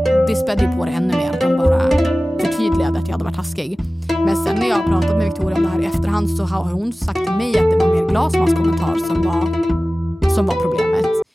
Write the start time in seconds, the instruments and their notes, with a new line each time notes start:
Already playing: upright bass E2
0.06 oud C4
0.57 upright bass E2, oud B3
1.12 oud D4
1.33 oud B3
1.41 oud C4
1.65 upright bass E2
1.91 upright bass E2, oud D4
1.98 oud E4
2.05 oud D4
2.39 oud F#4
2.45 oud E4
2.72 upright bass E2
3.79 upright bass E2
4.09 oud E4
4.47 oud G4
4.56 oud G4
4.61 oud F#4
4.75 oud E4
4.86 upright bass E2
5.02 oud D4
5.41 upright bass E2
5.55 oud E4
5.94 upright bass E2
7.02 upright bass E2
7.15 oud F#4
7.27 oud G4
7.54 upright bass E2, oud A4
7.80 oud G4
8.08 upright bass E2
8.34 oud F#4
8.47 oud E4
8.56 oud E4
8.64 oud E4
8.72 oud E4
8.80 oud E4
8.87 oud E4
8.95 oud E4
9.03 oud E4
9.10 oud E4
9.15 upright bass E2, oud E4
9.23 oud E4
9.33 oud E4
9.41 oud E4
9.46 oud E4
9.53 oud E4
9.63 oud E4
9.69 upright bass E2
10.22 upright bass E2, oud G4
10.50 oud B4
10.78 oud A4
11.04 oud G4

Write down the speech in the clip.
det spädde ju på det ännu mer att de bara förtydligade att jag hade varit taskig. Men sen när jag har pratat med Victoria om det här i efterhand så har hon sagt till mig att det var mer Glasmans kommentar som var som var problemet.